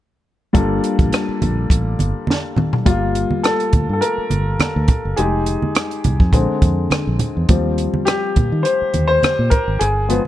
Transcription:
0.53 0.79 G1 medium
0.53 2.81 G3 medium
0.53 2.82 A#3 soft
0.53 2.82 D4 medium
0.53 2.82 F4 medium
0.53 2.82 A4 medium
0.53 kick medium
0.53 closed hi-hat medium
0.84 closed hi-hat medium
0.99 1.10 A1 medium
0.99 kick medium
0.99 closed hi-hat soft
0.99 high conga medium
1.13 cross-stick loud
1.13 closed hi-hat medium
1.13 muted conga soft
1.29 muted fingered electric bass stroke soft
1.42 1.66 A#1 medium
1.42 closed hi-hat medium
1.42 muted conga soft
1.42 high conga medium
1.42 low conga medium
1.70 1.94 A1 medium
1.70 kick medium
1.70 closed hi-hat medium
1.70 muted conga soft
1.99 2.12 G1 medium
1.99 closed hi-hat medium
1.99 muted conga soft
1.99 high conga medium
2.27 snare soft
2.27 muted conga soft
2.27 high conga medium
2.56 mid tom medium
2.56 muted conga soft
2.56 low conga medium
2.73 floor tom medium
2.85 3.24 G1 medium
2.85 5.13 G3 soft
2.85 5.13 A#3 soft
2.85 5.14 F4 medium
2.85 kick medium
2.85 closed hi-hat medium
2.85 muted conga soft
3.15 closed hi-hat medium
3.15 muted conga soft
3.31 muted fingered electric bass stroke soft
3.31 high conga medium
3.43 3.92 A4 medium
3.43 cross-stick loud
3.43 closed hi-hat medium
3.60 closed hi-hat soft
3.73 3.86 D2 medium
3.73 kick medium
3.73 closed hi-hat medium
3.73 high conga medium
3.73 low conga medium
3.89 4.00 G2 medium
3.89 4.01 A4 medium
4.01 5.21 A#4 medium
4.01 closed hi-hat medium
4.18 muted fingered electric bass stroke soft
4.30 4.55 G1 medium
4.30 closed hi-hat medium
4.30 high conga medium
4.59 muted fingered electric bass stroke soft
4.59 cross-stick medium
4.59 closed hi-hat medium
4.59 high conga medium
4.76 4.87 D2 medium
4.88 kick medium
4.88 closed hi-hat medium
4.88 low conga medium
5.05 5.16 F#1 medium
5.16 5.55 F1 medium
5.16 6.29 G#3 soft
5.16 6.30 D#4 soft
5.16 6.29 G4 soft
5.16 5.71 G#4 medium
5.16 closed hi-hat medium
5.46 closed hi-hat medium
5.46 muted conga soft
5.62 muted fingered electric bass stroke soft
5.62 high conga medium
5.75 cross-stick loud
5.75 closed hi-hat medium
5.75 muted conga soft
5.91 closed hi-hat soft
6.04 6.18 C2 medium
6.04 closed hi-hat medium
6.04 high conga medium
6.04 low conga medium
6.20 6.31 F2 medium
6.20 kick medium
6.33 6.46 A#1 medium
6.33 7.45 D3 soft
6.33 7.45 G#3 soft
6.33 7.46 C4 soft
6.33 kick medium
6.33 closed hi-hat medium
6.49 muted fingered electric bass stroke soft
6.62 6.86 F2 medium
6.62 kick medium
6.62 closed hi-hat medium
6.62 muted conga soft
6.62 high conga medium
6.90 muted fingered electric bass stroke soft
6.90 cross-stick medium
6.90 closed hi-hat medium
6.90 high conga medium
7.07 7.18 A#1 medium
7.19 closed hi-hat medium
7.19 muted conga soft
7.19 low conga medium
7.37 7.47 E2 medium
7.49 7.87 D#2 medium
7.49 8.32 F3 soft
7.49 8.32 G3 soft
7.49 8.33 C4 soft
7.49 kick medium
7.49 closed hi-hat medium
7.49 muted conga soft
7.78 closed hi-hat medium
7.94 muted fingered electric bass stroke soft
7.94 high conga medium
8.05 8.66 G4 medium
8.05 cross-stick loud
8.05 closed hi-hat medium
8.05 muted conga soft
8.36 8.50 A#2 medium
8.36 kick medium
8.36 closed hi-hat medium
8.36 muted conga soft
8.36 high conga medium
8.36 low conga medium
8.52 8.63 D#3 medium
8.63 9.05 C5 medium
8.63 closed hi-hat medium
8.82 muted fingered electric bass stroke soft
8.94 9.18 D#2 medium
8.94 closed hi-hat medium
8.94 high conga medium
9.07 9.52 C5 loud
9.23 muted fingered electric bass stroke soft
9.23 cross-stick medium
9.23 closed hi-hat medium
9.23 high conga medium
9.39 9.50 A#2 medium
9.50 9.81 A#4 medium
9.50 kick medium
9.50 closed hi-hat medium
9.50 muted conga soft
9.50 low conga medium
9.68 9.79 G#1 medium
9.79 10.18 G1 medium
9.79 10.27 G#4 medium
9.79 closed hi-hat medium
10.08 10.27 F3 soft
10.08 10.27 G#3 soft
10.08 10.27 B3 medium
10.08 closed hi-hat medium
10.08 muted conga soft

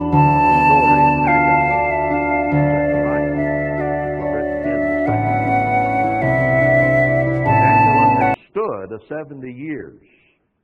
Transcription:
0.00 0.14 E2 medium
0.00 0.49 B3 soft
0.00 0.88 D4 soft
0.00 0.15 F#4 soft
0.00 0.15 C#5 soft
0.12 2.50 D2 medium
0.12 1.29 A5 medium
0.51 2.56 B3 soft
0.89 2.09 D4 soft
1.27 2.56 F4 soft
1.27 1.92 F5 medium
1.70 5.09 D5 soft
1.91 2.15 E5 medium
2.10 3.35 D4 soft
2.10 2.54 F5 medium
2.52 5.08 D2 soft
2.52 3.36 D5 medium
2.94 6.84 A3 soft
3.36 4.63 D4 soft
3.36 3.82 E5 soft
3.78 5.08 F#4 soft
3.78 4.21 D5 soft
4.20 5.83 C#5 soft
4.20 4.66 D5 soft
4.64 5.09 D4 soft
4.64 5.08 E5 medium
5.06 6.25 A1 soft
5.06 6.23 F#5 medium
5.26 5.65 B3 soft
5.46 5.78 C#4 soft
5.66 6.25 B3 soft
5.84 6.25 C#5 soft
6.03 7.25 E4 soft
6.22 7.50 C2 soft
6.22 7.21 E5 medium
6.40 6.81 C4 soft
6.61 6.97 D4 soft
6.82 7.49 C4 soft
7.05 7.50 D5 soft
7.26 8.34 E4 soft
7.46 8.34 A1 medium
7.46 8.23 A5 medium
7.67 8.03 B3 soft
7.86 8.17 C#4 soft
8.04 8.34 B3 soft
8.21 8.34 C#5 soft
8.21 8.34 F#5 medium

